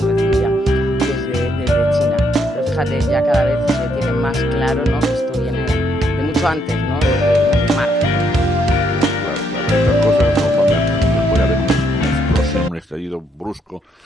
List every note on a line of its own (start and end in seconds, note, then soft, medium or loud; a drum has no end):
0.00 0.54 A1 medium
0.00 0.19 G3 soft
0.00 0.17 C4 soft
0.00 0.16 E4 medium
0.00 1.31 G4 medium
0.00 closed hi-hat medium
0.17 0.66 G3 soft
0.17 0.66 C4 soft
0.17 0.66 E4 soft
0.17 closed hi-hat soft
0.33 kick medium
0.33 closed hi-hat medium
0.66 1.20 C2 medium
0.66 0.98 A2 medium
0.66 0.99 G3 medium
0.66 0.99 C4 medium
0.66 1.00 E4 medium
0.66 kick medium
0.66 closed hi-hat medium
0.99 1.31 A2 medium
0.99 1.32 G3 medium
0.99 1.33 C4 medium
0.99 1.33 E4 medium
0.99 snare medium
0.99 closed hi-hat medium
1.32 1.60 F1 loud
1.32 1.66 A2 medium
1.32 1.67 G3 medium
1.32 1.67 C4 medium
1.32 1.67 E4 medium
1.32 snare soft
1.32 closed hi-hat medium
1.67 2.08 G1 loud
1.67 2.19 G2 medium
1.67 2.19 F3 medium
1.67 2.19 A#3 medium
1.67 2.18 D4 medium
1.67 2.39 D5 loud
1.67 kick loud
1.67 closed hi-hat loud
2.01 closed hi-hat medium
2.19 2.45 A#1 medium
2.19 2.86 F3 soft
2.19 2.85 A#3 soft
2.19 2.84 D4 medium
2.19 kick medium
2.34 2.59 E5 loud
2.34 snare loud
2.34 closed hi-hat medium
2.57 2.73 C5 medium
2.66 3.20 G1 medium
2.66 closed hi-hat medium
2.72 3.09 A#4 loud
2.85 3.33 F3 soft
2.85 3.34 A#3 soft
2.85 3.34 D4 soft
2.85 closed hi-hat soft
3.00 kick medium
3.00 closed hi-hat medium
3.07 3.71 D5 loud
3.34 3.61 A#1 medium
3.34 3.66 G2 medium
3.34 3.67 F3 medium
3.34 3.67 A#3 medium
3.34 3.68 D4 medium
3.34 kick medium
3.34 closed hi-hat medium
3.67 3.95 C2 medium
3.67 3.99 G2 medium
3.67 4.00 F3 medium
3.67 4.00 A#3 medium
3.67 4.01 D4 medium
3.67 snare loud
3.67 closed hi-hat medium
3.73 3.87 E5 medium
3.90 4.08 C5 medium
4.00 4.28 A#1 medium
4.00 4.34 G2 medium
4.00 4.34 F3 medium
4.00 4.34 A#3 medium
4.00 4.35 D4 medium
4.00 closed hi-hat medium
4.07 4.37 A#4 medium
4.33 4.76 C2 loud
4.33 4.86 C3 medium
4.33 4.86 G3 medium
4.33 4.86 C4 medium
4.33 4.85 E4 medium
4.33 closed hi-hat loud
4.38 5.06 A#4 medium
4.68 closed hi-hat medium
4.86 5.13 A#1 medium
4.86 5.54 G3 soft
4.86 5.53 C4 soft
4.86 5.52 E4 medium
4.86 kick medium
5.01 5.39 C5 medium
5.01 snare loud
5.01 closed hi-hat medium
5.19 closed hi-hat soft
5.34 5.61 C2 medium
5.34 5.58 A#4 medium
5.34 closed hi-hat medium
5.53 5.68 G3 soft
5.53 5.68 C4 medium
5.53 5.68 E4 medium
5.53 6.55 A4 medium
5.67 5.94 F1 medium
5.67 5.99 F3 medium
5.67 6.00 C4 medium
5.67 6.01 E4 medium
5.67 6.01 A4 medium
5.67 kick medium
5.67 closed hi-hat medium
6.01 6.28 G1 medium
6.01 6.33 F3 medium
6.01 6.34 C4 medium
6.01 6.35 E4 medium
6.01 6.35 A4 medium
6.01 kick medium
6.01 closed hi-hat medium
6.34 6.49 F1 medium
6.34 6.67 F3 medium
6.34 6.69 C4 medium
6.34 6.69 E4 medium
6.34 6.69 A4 medium
6.34 snare loud
6.34 closed hi-hat medium
6.68 6.83 A1 medium
6.68 7.01 F3 medium
6.68 7.02 C4 medium
6.68 7.02 E4 medium
6.68 7.02 A4 medium
6.68 closed hi-hat medium
7.01 7.43 G1 loud
7.01 9.66 F3 medium
7.01 7.53 G3 medium
7.01 9.66 A#3 medium
7.01 7.54 D4 medium
7.01 7.53 F4 medium
7.01 11.98 G4 medium
7.01 7.52 A#4 medium
7.01 7.12 C5 medium
7.01 kick loud
7.01 crash loud
7.20 7.65 D5 loud
7.35 ride medium
7.53 7.80 A1 medium
7.53 8.02 D4 soft
7.53 8.02 F4 soft
7.53 8.02 A#4 medium
7.53 kick loud
7.68 8.05 D5 medium
7.68 snare loud
7.68 ride medium
8.01 8.29 G1 loud
8.01 8.68 G3 medium
8.01 8.69 D4 medium
8.01 8.69 F4 medium
8.01 8.70 A#4 medium
8.01 9.36 F5 loud
8.01 ride medium
8.20 ride soft
8.34 8.68 F1 medium
8.34 kick loud
8.34 ride medium
8.68 9.22 G1 medium
8.68 9.01 G3 medium
8.68 9.02 D4 medium
8.68 9.03 F4 medium
8.68 9.03 A#4 medium
8.68 kick medium
8.68 ride medium
9.01 9.54 G3 medium
9.01 9.54 D4 medium
9.01 9.55 F4 medium
9.01 9.54 A#4 medium
9.01 snare loud
9.01 ride medium
9.36 snare soft
9.36 ride medium
9.55 9.70 D4 soft
9.55 9.70 F4 soft
9.55 9.69 A#4 medium
9.67 10.10 A1 loud
9.67 10.21 A2 medium
9.67 11.99 C3 medium
9.67 10.21 G3 medium
9.67 11.99 A3 medium
9.67 10.21 C4 loud
9.67 10.20 E4 medium
9.67 9.93 C5 medium
9.67 ride medium
9.91 10.37 D5 loud
10.02 ride medium
10.20 10.47 G1 medium
10.20 10.69 G3 soft
10.20 10.70 C4 medium
10.20 10.69 E4 medium
10.20 kick loud
10.35 10.74 D5 loud
10.35 snare loud
10.35 ride medium
10.54 ride soft
10.68 10.95 A1 loud
10.68 11.34 A2 medium
10.68 11.35 G3 medium
10.68 11.37 C4 medium
10.68 11.36 E4 medium
10.68 ride medium
10.73 12.04 E5 loud
10.87 ride soft
11.02 11.29 A1 medium
11.02 kick medium
11.02 ride medium
11.35 11.62 C2 medium
11.35 11.67 A2 medium
11.35 11.67 G3 medium
11.35 11.68 C4 medium
11.35 11.68 E4 medium
11.35 kick loud
11.35 ride medium
11.68 11.95 C2 loud
11.68 12.02 A2 medium
11.68 12.00 G3 medium
11.68 12.00 C4 medium
11.68 12.01 E4 medium
11.68 snare loud
11.68 ride medium
12.00 12.69 D2 loud
12.00 12.69 D3 medium
12.00 12.69 A3 medium
12.00 12.69 C4 medium
12.00 12.69 F4 loud
12.00 12.69 F4 medium
12.00 snare soft
12.00 ride medium
12.36 12.45 C5 loud
12.36 kick loud
12.36 ride medium
12.55 12.69 C5 loud